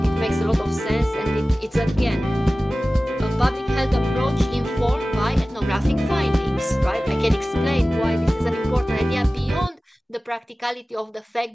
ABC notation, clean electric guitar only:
X:1
M:4/4
L:1/16
Q:1/4=124
K:Am
V:1 name="Clean electric guitar"
z [DGB] [DGd] z3 [DGB] z2 [DGB] [DGB] z3 [DGB] z | z [CGB] [CGc] z3 [CGB] z2 [CGB] [CGB] z3 [CGB] z | z [CGB] [CGc] z3 [CGB] z2 [CGB] [CGB] z3 [CGB] z | z [Fce] [Fcf] z3 [Fce] z2 [Fce] [Fce] z3 [DGB] z |
z [DGB] [DGd] z3 [DGB] z2 [DGB] [DGB] z3 [DGB] z |]